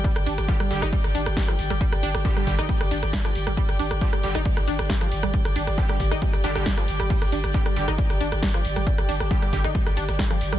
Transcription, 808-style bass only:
\new Staff \with { instrumentName = "808-style bass" } { \clef bass \time 4/4 \key c \minor \tempo 4 = 136 r16 g,,16 g,,16 g,,16 r8 g,,16 g,,16 r16 g,,16 g,,16 g,,16 r8 g,,16 g,,16 | r16 g,,16 g,,16 g,,16 r8 g,,16 g,,16 r16 g,,16 g,,16 g,,16 r8 g,,16 g,,16 | r16 g,,16 g,,16 g,,16 r8 g,,16 g,,16 r16 g,,16 g,,16 g,,16 r8 g,,16 g,,16 | r16 g,,16 g,,16 g,,16 r8 g,,16 g,,16 r16 g,,16 g,,16 g,,16 r8 g,,16 g,,16 |
r16 g,,16 g,,16 g,,16 r8 g,,16 g,,16 r16 g,,16 g,,16 g,,16 r8 g,,16 g,,16 | r16 g,,16 g,,16 g,,16 r8 g,,16 g,,16 r16 g,,16 g,,16 g,,16 r8 g,,16 g,,16 | }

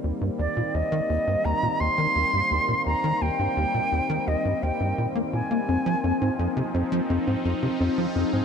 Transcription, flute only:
\new Staff \with { instrumentName = "Flute" } { \time 4/4 \key ees \major \tempo 4 = 85 r8 d''8 ees''4 bes''8 c'''4. | bes''8 g''4. ees''8 g''8 r8 aes''8~ | aes''4. r2 r8 | }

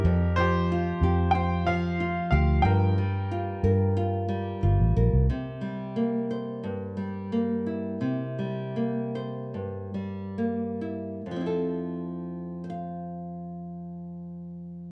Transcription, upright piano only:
\new Staff \with { instrumentName = "Upright piano" } { \time 4/4 \key c \mixolydian \tempo 4 = 89 << { bes'8 c''4. g''8 f''4 f''8 | g''2. r4 | r1 | r1 |
r1 | } \\ { g'8 g'4. c''2 | bes'2. r4 | r1 | r1 |
r1 | } >> }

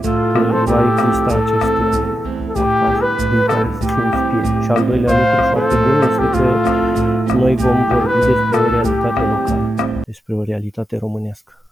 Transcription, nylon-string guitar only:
\new Staff \with { instrumentName = "Nylon-string guitar" } { \clef bass \time 2/4 \key f \lydian \tempo 4 = 96 a,8 <f a c'>8 a,8 <f a c'>8 | a,8 <e a c'>8 e,8 <e a c'>8 | a,8 <d g b>8 a,8 <d g b>8 | a,8 <e g c'>8 a,8 <e g c'>8 |
a,8 <f a c'>8 a,8 <f a c'>8 | a,8 <f a c'>8 a,8 <f a c'>8 | a,8 <d g b>8 a,8 <d g b>8 | a,8 <e g c'>8 a,8 <e g c'>8 | }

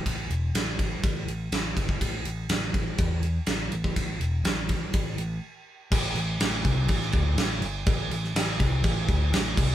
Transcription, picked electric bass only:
\new Staff \with { instrumentName = "Picked electric bass" } { \clef bass \time 4/4 \key a \minor \tempo 4 = 123 a,,8 e,,8 a,,4 a,,8 a,,8 a,,8 g,,8 | a,,8 a,,8 a,,4 e,4 a,,8 a,,8 | a,,8 e,,8 a,,4 a,,8 a,,8 r4 | a,,8 a,,8 a,,8 c,8 a,,8 d,8 a,,8 g,,8 |
a,,8 a,,8 a,,8 c,8 a,,8 d,8 a,,8 c,8 | }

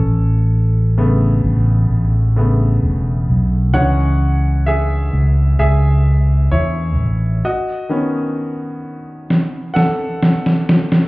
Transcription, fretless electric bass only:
\new Staff \with { instrumentName = "Fretless electric bass" } { \clef bass \time 4/4 \key a \lydian \tempo 4 = 65 a,,4. a,,8 a,,4 e,,8 b,,8 | cis,4. cis,8 cis,4 e,8 a,,8 | r1 | }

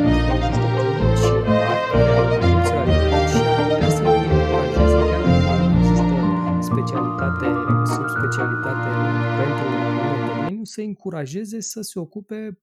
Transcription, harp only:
\new Staff \with { instrumentName = "Harp" } { \time 2/4 \key bes \major \tempo 4 = 126 \tuplet 3/2 { <bes, bes'>8 c'8 c''8 g''8 c''8 c'8 } | \tuplet 3/2 { a,8 c'8 c''8 f''4 c'8 } | \tuplet 3/2 { bes,8 bes8 d''8 f''8 d''8 bes8 } | \tuplet 3/2 { ees8 ees'8 bes'8 d'''8 bes'8 ees'8 } |
\tuplet 3/2 { ees8 a8 c''8 f''8 c''8 a8 } | \tuplet 3/2 { d8 bes8 <f' bes'>8 f8 ees'8 <ees' g'>8 } | \tuplet 3/2 { bes,8 bes8 f'8 d''8 f'8 bes8 } | \tuplet 3/2 { bes,8 bes8 f'8 bes'8 f'8 d'8 } |
\tuplet 3/2 { bes,8 bes8 ges'8 bes'8 ges'8 ees'8 } | <bes, bes d' f' d''>2~ | <bes, bes d' f' d''>2 | }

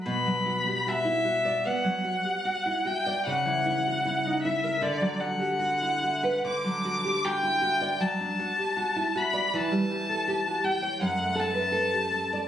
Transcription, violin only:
\new Staff \with { instrumentName = "Violin" } { \time 4/4 \key b \minor \tempo 4 = 77 b''4 e''4 fis''4. g''8 | fis''4. e''8 d''8 fis''4. | d'''4 g''4 a''4. b''8 | a''4. g''8 fis''8 a''4. | }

